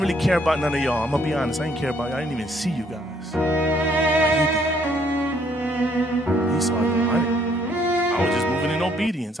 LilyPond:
<<
  \new Staff \with { instrumentName = "Violin" } { \time 3/4 \key ees \minor \tempo 4 = 61 aes''4 ges''4. r8 | ees''4. des''8 ces''4 | bes'4. f''8 ees''4 | }
  \new Staff \with { instrumentName = "Cello" } { \time 3/4 \key ees \minor r4 ces'8 bes8 aes8 ges8 | ees'4. des'8 ces'4 | bes4. f'8 ees'4 | }
  \new Staff \with { instrumentName = "Grand piano" } { \time 3/4 \key ees \minor <ees, ges ees' bes'>4 <ees, ges ees' bes'>2 | <ees, ges ees' bes'>2. | <ges, ges ees' bes'>2 <ges, ges ees' bes'>4 | }
>>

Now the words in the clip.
really care about none of y'all. I'm going to be honest. I didn't care about y'all. I didn't even see you guys. But he did. He saw y'all. I didn't. I was just moving in obedience.